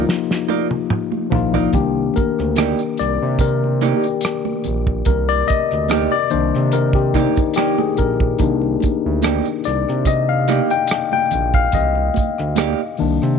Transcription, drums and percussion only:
0.09 snare
0.31 snare, muted conga
0.49 high conga
0.71 high tom
0.90 mid tom
1.12 high conga
1.31 floor tom, low conga
1.54 floor tom
1.73 kick, closed hi-hat, muted conga, low conga
2.14 kick, closed hi-hat, high conga
2.39 cross-stick
2.56 cross-stick, closed hi-hat, high conga
2.79 closed hi-hat
2.97 cross-stick, closed hi-hat
3.39 kick, closed hi-hat
3.64 muted conga
3.81 cross-stick, closed hi-hat, high conga
4.04 closed hi-hat
4.21 closed hi-hat, muted conga
4.25 cross-stick
4.45 muted conga, high conga
4.64 closed hi-hat, low conga
4.87 kick
5.05 kick, closed hi-hat, low conga
5.47 kick, closed hi-hat, high conga
5.71 cross-stick
5.88 cross-stick, closed hi-hat, muted conga, high conga
6.11 muted conga
6.30 closed hi-hat
6.55 cross-stick
6.72 closed hi-hat, muted conga
6.93 kick, muted conga
7.14 kick, cross-stick, closed hi-hat, high conga
7.37 kick, closed hi-hat
7.54 cross-stick, closed hi-hat, muted conga
7.78 muted conga, high conga
7.97 kick, closed hi-hat, low conga
8.20 kick
8.39 kick, closed hi-hat, low conga
8.62 muted conga
8.80 kick, closed hi-hat, high conga
9.22 cross-stick, closed hi-hat, muted conga, high conga
9.45 closed hi-hat, muted conga
9.64 cross-stick, closed hi-hat
9.89 cross-stick
10.05 kick, closed hi-hat, muted conga
10.48 cross-stick, closed hi-hat, high conga
10.70 closed hi-hat
10.87 cross-stick, closed hi-hat, muted conga
11.12 high conga
11.31 closed hi-hat, low conga
11.54 kick
11.72 kick, closed hi-hat, low conga
11.95 muted conga
12.14 kick, closed hi-hat, high conga
12.38 cross-stick
12.55 cross-stick, closed hi-hat, muted conga, high conga
12.97 open hi-hat
13.22 cross-stick

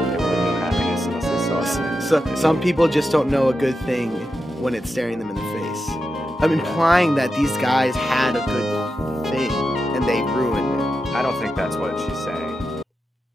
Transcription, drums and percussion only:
0.20 concert bass drum, snare
0.45 snare
0.71 concert bass drum, snare
1.10 snare
1.23 concert bass drum, snare, crash
1.61 snare
1.74 concert bass drum, snare
2.25 concert bass drum, snare
2.52 snare
2.77 concert bass drum, snare
3.16 snare
3.29 concert bass drum, snare, crash
3.68 snare
3.81 concert bass drum, snare
4.33 concert bass drum, snare
4.85 concert bass drum, snare
5.36 concert bass drum, snare, crash
5.62 snare
5.75 snare
5.88 concert bass drum, snare
6.14 snare
6.27 snare
6.40 concert bass drum, snare
6.66 snare
6.78 snare
6.91 concert bass drum
7.17 snare
7.43 concert bass drum, snare, crash
7.69 snare
7.82 snare
7.95 concert bass drum, snare
8.21 snare
8.34 snare
8.47 concert bass drum, snare
8.72 snare
8.86 snare
8.98 concert bass drum
9.24 snare
9.50 concert bass drum, snare, crash
9.76 snare
9.89 snare
10.02 concert bass drum, snare
10.28 snare
10.40 snare
10.53 concert bass drum, snare
10.79 snare
10.92 snare
11.05 concert bass drum
11.31 snare
11.57 concert bass drum, snare, crash
11.82 snare
11.95 snare
12.08 concert bass drum, snare
12.34 snare
12.47 snare
12.60 concert bass drum, snare

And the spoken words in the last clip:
They wouldn't know happiness unless they saw it on a So some people just don't know a good thing when it's staring them in the face. I'm Yeah. implying that these guys had a good thing and they ruined it. I don't think that's what she's saying.